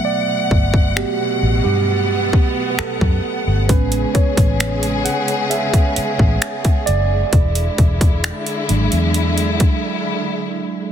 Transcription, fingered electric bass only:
X:1
M:4/4
L:1/16
Q:1/4=66
K:A
V:1 name="Fingered electric bass" clef=bass
z2 =G,,,3 z A,,, =G,,4 z2 F,, z G,,, | A,,,2 z A,,,4 z4 A,,, z2 F,,,2 | E,,,2 E,,,3 z G,,, E,,4 z4 z |]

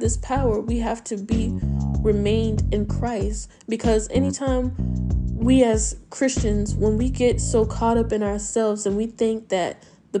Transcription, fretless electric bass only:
X:1
M:4/4
L:1/8
Q:"Swing 16ths" 1/4=95
K:F#m
V:1 name="Fretless electric bass" clef=bass
z F,,, z2 F,, C,,2 F,,,- | F,,, F,,, z3 F,, z B,,,- | B,,, B,,, z2 F,,, F,,,2 A,,,- | A,,, A,,, z3 E,,, z A,,, |]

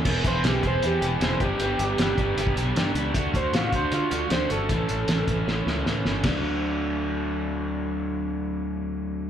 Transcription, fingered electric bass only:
X:1
M:4/4
L:1/8
Q:1/4=155
K:D
V:1 name="Fingered electric bass" clef=bass
E,,, E,,, B,,, E,,, E,, E,,, E,,, G,,, | G,,, G,,, G,,, G,,, G,,, B,,, G,, C,, | D,, D,, A,, D,, D, D,, D,, G,,, | A,,, A,,, A,,, A,,, A,,, C,, A,, G,,, |
D,,8- | D,,8 |]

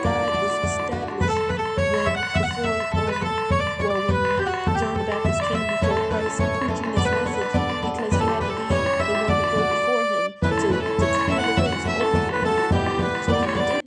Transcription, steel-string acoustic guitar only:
X:1
M:4/4
L:1/8
Q:"Swing" 1/4=208
K:Amix
V:1 name="Steel-string acoustic guitar"
[D,A,DF] [A,DF] [D,A,DF] [A,DF] [D,A,DF] [A,DF] [D,A,DF] [A,DF] | z8 | z8 | z8 |
z8 | [A,,E,A,CA] [A,CA] [E,A,CA] [A,CA] [A,,E,A,CA] [A,CA] [E,A,CA] [A,CA] | [G,B,DA] [B,DA] [G,B,DA] [B,DA] [G,B,DA] [B,DA] [G,B,DA] [B,DA] | [A,,E,G,CG] [G,CG] [E,G,CG] [G,CG] [A,,E,G,CG] [G,CG] [E,G,CG] [G,CG] |
[D,A,DF] [A,DF] [D,A,DF] [A,DF] z4 | [A,,E,A,CE] [A,CE] [E,A,CE] [A,CE] [A,,E,A,CE] [A,CE] [E,A,CE] [A,CE] | [F,,C,E,A,CF] [E,A,CF] [E,A,CF] [E,A,CF] [F,,C,E,A,CF] [E,A,CF] [E,A,CF] [E,A,CF] | [E,,B,,E,G,B,G] [E,G,B,G] [E,G,B,G] [E,G,B,G] [E,,B,,E,G,B,G] [E,G,B,G] [E,G,B,G] [E,G,B,G] |]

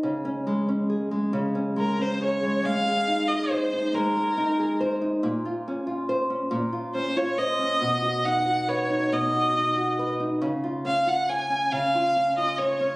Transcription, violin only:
X:1
M:6/8
L:1/16
Q:3/8=46
K:Db
V:1 name="Violin"
z8 B c d2 | f3 e c2 B4 z2 | z8 c d e2- | e2 g2 d2 e4 z2 |
z2 f g a2 f3 e d2 |]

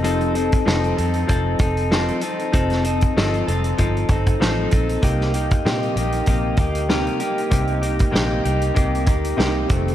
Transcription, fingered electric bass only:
X:1
M:4/4
L:1/8
Q:"Swing 16ths" 1/4=96
K:Cdor
V:1 name="Fingered electric bass" clef=bass
F,,,2 F,,, F,, F,,, F,,,2 z | F,,,2 G,,, F,,, G,,, G,,, A,,, B,,, | C,,2 B,, B,,, B,,, D,,2 z | C,,2 B,,, C,, C,, D,, C,, F,,, |]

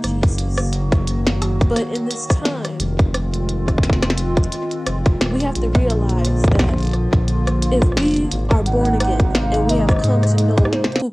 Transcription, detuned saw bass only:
X:1
M:4/4
L:1/16
Q:"Swing 16ths" 1/4=87
K:Ebm
V:1 name="Detuned saw bass" clef=bass
G,,,8- G,,,2 z6 | F,,,8- F,,,2 z2 F,,,2 E,,,2 | B,,,8- B,,, B,,,4- B,,, F,,,2 | A,,,8- A,,,2 A,,4- A,, z |]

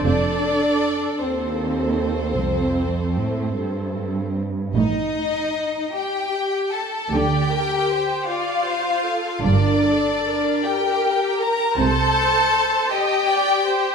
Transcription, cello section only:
X:1
M:12/8
L:1/8
Q:3/8=51
K:Fmix
V:1 name="Cello section" clef=bass
F,,3 E,,3 F,,2 A,, G,,3 | A,,3 z3 D,3 z3 | G,,3 z3 C,3 z3 |]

